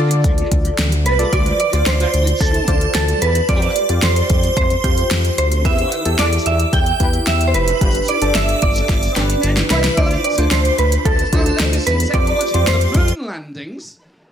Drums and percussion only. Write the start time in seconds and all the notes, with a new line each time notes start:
0.11 closed hi-hat
0.24 kick, closed hi-hat
0.38 closed hi-hat
0.52 kick, closed hi-hat
0.65 closed hi-hat
0.79 snare, closed hi-hat
0.92 closed hi-hat
1.06 closed hi-hat
1.19 closed hi-hat
1.33 kick, closed hi-hat
1.46 closed hi-hat
1.60 closed hi-hat
1.73 closed hi-hat
1.86 snare, closed hi-hat
2.00 closed hi-hat
2.14 closed hi-hat
2.27 closed hi-hat
2.41 kick, closed hi-hat
2.54 closed hi-hat
2.68 kick, closed hi-hat
2.81 closed hi-hat
2.95 snare, closed hi-hat
3.08 closed hi-hat
3.22 closed hi-hat
3.35 closed hi-hat
3.49 kick, closed hi-hat
3.62 closed hi-hat
3.76 closed hi-hat
3.89 closed hi-hat
4.03 snare, closed hi-hat
4.16 closed hi-hat
4.30 kick, closed hi-hat
4.43 closed hi-hat
4.57 kick, closed hi-hat
4.70 closed hi-hat
4.84 kick, closed hi-hat
4.97 closed hi-hat
5.11 snare, closed hi-hat
5.25 closed hi-hat
5.38 closed hi-hat
5.52 closed hi-hat
5.65 kick, closed hi-hat
5.78 closed hi-hat
5.92 closed hi-hat
6.05 closed hi-hat
6.19 snare, closed hi-hat
6.33 closed hi-hat
6.46 closed hi-hat
6.60 closed hi-hat
6.73 kick, closed hi-hat
6.86 closed hi-hat
7.00 kick, closed hi-hat
7.13 closed hi-hat
7.27 snare, closed hi-hat
7.41 closed hi-hat
7.54 closed hi-hat
7.68 closed hi-hat
7.81 kick, closed hi-hat
7.95 closed hi-hat
8.08 closed hi-hat
8.22 closed hi-hat
8.35 snare, closed hi-hat
8.49 closed hi-hat
8.62 kick, closed hi-hat
8.76 closed hi-hat
8.89 kick, snare, closed hi-hat
9.03 closed hi-hat
9.16 snare, closed hi-hat
9.30 closed hi-hat
9.43 closed hi-hat
9.57 snare, closed hi-hat
9.70 snare, closed hi-hat
9.84 snare, closed hi-hat
9.97 kick, closed hi-hat
10.11 closed hi-hat
10.24 closed hi-hat
10.38 closed hi-hat
10.51 snare, closed hi-hat
10.65 closed hi-hat
10.78 closed hi-hat
10.92 closed hi-hat
11.05 kick, closed hi-hat
11.19 closed hi-hat
11.33 kick, closed hi-hat
11.46 closed hi-hat
11.60 snare, closed hi-hat
11.73 closed hi-hat
11.87 closed hi-hat
12.00 closed hi-hat
12.14 kick, closed hi-hat
12.27 closed hi-hat
12.41 closed hi-hat
12.54 closed hi-hat
12.67 snare, closed hi-hat
12.81 closed hi-hat
12.94 kick, closed hi-hat
13.08 closed hi-hat